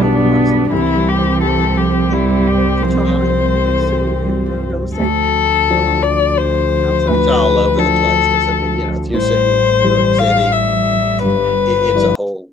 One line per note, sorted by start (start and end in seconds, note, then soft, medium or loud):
0.00 0.66 B1 soft
0.00 0.72 B1 medium
0.00 0.02 G3 soft
0.00 0.39 G3 soft
0.00 0.71 B3 medium
0.00 0.73 D4 medium
0.00 0.71 D4 soft
0.00 0.73 G4 soft
0.00 0.73 A4 soft
0.00 0.48 D5 soft
0.24 0.62 B2 soft
0.48 0.71 D5 soft
0.71 4.97 C2 soft
0.71 2.79 C2 soft
0.71 1.76 E3 medium
0.71 4.78 C4 soft
0.71 1.10 E4 medium
0.94 1.31 G3 soft
1.08 1.41 G4 soft
1.19 1.56 C5 soft
1.41 1.79 G4 soft
1.41 1.79 A4 soft
1.75 2.12 F3 medium
1.75 2.14 G4 soft
1.88 2.26 G4 soft
2.10 2.83 G3 soft
2.10 2.50 G3 soft
2.10 2.49 E4 soft
2.36 2.73 G2 soft
2.47 2.84 G4 soft
2.58 2.97 C5 soft
2.82 4.94 C2 soft
2.82 3.56 F3 soft
2.82 4.63 C5 soft
3.07 3.46 G3 soft
3.30 3.69 C5 soft
3.54 4.63 E3 soft
3.54 3.93 G4 soft
3.78 4.03 A4 soft
4.02 4.41 G4 soft
4.25 4.64 G3 soft
4.50 4.89 G2 soft
4.73 4.98 C5 soft
4.96 9.15 D2 soft
4.96 5.67 D2 soft
4.96 9.10 F3 soft
4.96 6.04 A4 medium
5.70 7.04 F3 soft
5.70 7.04 D4 soft
5.70 7.05 C5 soft
6.03 6.39 D5 medium
6.38 7.09 C5 medium
7.07 7.76 D2 soft
7.07 7.80 B4 medium
7.77 9.11 F3 soft
7.77 9.11 D4 soft
7.77 8.82 A4 medium
7.77 9.11 C5 soft
9.13 11.24 A1 medium
9.13 9.81 A2 soft
9.13 11.83 G3 medium
9.13 10.20 C5 medium
9.84 11.21 E3 soft
9.84 11.20 G3 soft
9.84 11.21 C5 soft
10.19 10.54 F5 medium
10.52 11.23 E5 medium
11.22 12.15 G1 soft
11.22 11.93 G2 soft
11.22 12.15 B4 medium
11.95 12.15 F3 soft
11.95 12.15 G3 soft
11.95 12.15 E4 soft
11.95 12.15 D5 soft